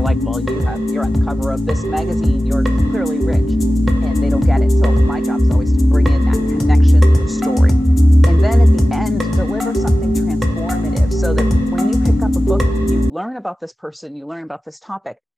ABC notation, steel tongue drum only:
X:1
M:4/4
L:1/16
Q:"Swing 16ths" 1/4=110
K:Aphr
V:1 name="Steel tongue drum"
^C C2 G z A, C2 C2 C C2 G z A, | C2 C2 D C2 G z A, C2 C2 D C | z G z A, C2 C2 D C C F z A, A D | D C2 G z A, C2 C2 D C2 G z A, |
^C2 C2 C C2 G z A, C2 C2 C C | z G z A, C2 C2 D C2 G z A, C2 |]